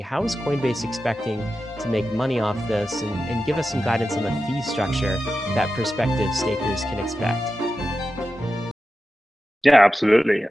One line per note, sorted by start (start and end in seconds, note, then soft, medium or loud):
0.21 0.68 A#1 soft
0.21 0.76 A#2 soft
0.21 0.68 A#2 soft
0.21 0.77 D5 soft
0.21 0.58 F5 medium
0.61 0.76 D4 soft
0.61 0.76 A#4 soft
0.61 0.80 A#5 soft
0.80 1.27 A#1 soft
0.80 1.27 A#2 soft
0.80 1.38 C5 soft
0.80 1.19 A5 medium
1.19 1.34 D#4 soft
1.19 1.34 C5 soft
1.19 1.39 G5 medium
1.39 1.85 A1 soft
1.39 1.85 A2 medium
1.39 2.53 C5 soft
1.39 1.77 F5 medium
1.78 1.93 D#4 soft
1.78 1.93 C5 soft
1.78 1.97 D5 medium
1.97 2.44 A1 soft
1.97 2.43 A2 soft
1.97 2.36 D#5 soft
2.37 2.51 D#4 soft
2.37 2.51 C5 soft
2.37 2.55 F5 soft
2.55 3.02 A#1 soft
2.55 3.02 A#2 medium
2.55 3.14 D5 medium
2.55 2.94 F5 medium
2.94 3.09 D4 soft
2.94 3.09 A#4 soft
2.94 3.14 A#5 medium
3.13 3.60 F1 medium
3.13 3.60 F2 soft
3.13 4.87 F5 medium
3.13 3.51 A5 medium
3.52 3.67 D#4 soft
3.52 3.67 C5 soft
3.52 3.71 A5 medium
3.72 4.18 G1 medium
3.72 4.17 G2 medium
3.72 4.10 G5 medium
4.10 4.25 D4 soft
4.10 4.25 A#4 soft
4.10 4.29 D#5 medium
4.29 4.75 D2 medium
4.29 4.76 D2 medium
4.29 4.69 A#5 medium
4.67 4.82 D4 soft
4.67 4.83 A#4 medium
4.67 4.87 D6 medium
4.87 5.34 C2 medium
4.87 5.34 C3 medium
4.87 6.04 D#5 medium
4.87 5.27 D#6 medium
5.26 5.41 D#4 soft
5.26 5.41 A#4 soft
5.26 5.46 D6 medium
5.46 5.92 G1 medium
5.46 5.92 G2 medium
5.46 5.85 C6 medium
5.84 5.99 D#4 soft
5.84 5.99 A#4 medium
5.84 5.93 A#5 medium
6.04 6.50 C2 medium
6.04 6.50 C3 medium
6.04 6.61 C5 medium
6.04 6.42 A5 medium
6.41 6.57 D#4 medium
6.41 6.57 F4 medium
6.41 6.62 C6 medium
6.61 7.09 C2 medium
6.61 7.08 C3 medium
6.61 6.82 D#5 medium
6.61 6.81 A5 medium
6.82 7.01 F5 medium
7.01 7.16 D#4 medium
7.01 7.16 F4 soft
7.01 7.21 D#5 medium
7.20 7.67 A#1 medium
7.20 7.67 A#2 medium
7.20 7.79 D5 medium
7.20 7.57 F5 medium
7.60 7.75 D4 soft
7.60 7.75 F4 medium
7.60 7.68 A#5 medium
7.79 8.27 F1 medium
7.79 8.27 F2 medium
7.79 8.41 C5 medium
7.79 7.99 A5 medium
8.00 8.08 G5 medium
8.20 8.35 C4 soft
8.20 8.35 F4 soft
8.20 8.28 F5 medium
8.40 8.71 A#1 medium
8.40 8.71 A#2 soft
8.40 8.71 A#2 medium
8.40 8.71 A#4 soft
8.40 8.71 D5 medium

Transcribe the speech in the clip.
How is Coinbase expecting to make money off this, and and give us some guidance on the fee structure that prospective stakers can expect? Yeah, absolutely.